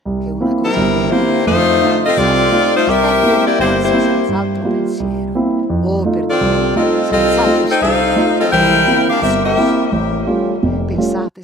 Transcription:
X:1
M:4/4
L:1/8
Q:"Swing" 1/4=170
K:Cmix
V:1 name="Saxophone section"
z3 [G,CEB]3 [B,EGc]2 | [A,_EFc]3 [CFA_e] [CFAd]3 [A,EFc] | [CGBe]3 [B,EGd] [B,EGc] [B,EGc]3 | z8 |
z3 [CFAd]3 [CFA_e]2 | [CFA_e]3 [_EAcg] [EAcf]3 [CFAe] | [EBcg]3 [DGBf] [CGBe] [CGBe]3 | z8 |]
V:2 name="Grand piano"
C,,2 [B,CE] z [G,,,G,,]2 [B,CE] z | [F,,A,]2 [A,_EF] z [C,,C,]2 [A,EF] z | C,,2 [B,CE] z G,,,2 [B,CE] z | G,,2 [G,B,F] z C,,2 [B,CE] z |
F,,2 [A,_EF] z [C,,C,]2 [A,EF] z | C,,2 [A,_EF] z C,,2 [A,EF] z | [C,,E,]2 [B,CE] z G,,,2 [B,CE] z | A,,,2 [G,A,^C^E] z ^E,,,2 [G,A,CE] z |]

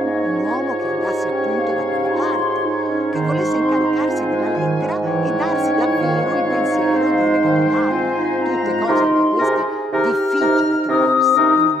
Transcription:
X:1
M:3/4
L:1/16
Q:1/4=62
K:Ab
V:1 name="Flute"
e4- e g f2 c'3 z | b d' c' b a4 g4 | f6 g2 a2 b2 | [K:Cm] c'3 z f'4 e'4 |]
V:2 name="Oboe"
d12 | c6 z2 d4- | d4 c8 | [K:Cm] B2 B2 B2 B2 B2 B2 |]
V:3 name="French horn"
E2 F2 G4 F2 E2 | E4 F2 z2 _F2 E2 | F2 E6 F4 | [K:Cm] E2 A2 G2 E2 C2 E2 |]
V:4 name="Clarinet"
B, D E G E D B, D E G E D | E, A, C E C A, E, A, _F, A, D _F | E, A, C E C A, E, A, C E C A, | [K:Cm] E2 E2 E2 E2 E2 E2 |]
V:5 name="Bassoon" clef=bass
A,,12 | A,,12- | A,,12 | [K:Cm] C,2 C,2 C,2 C,2 C,2 C,2 |]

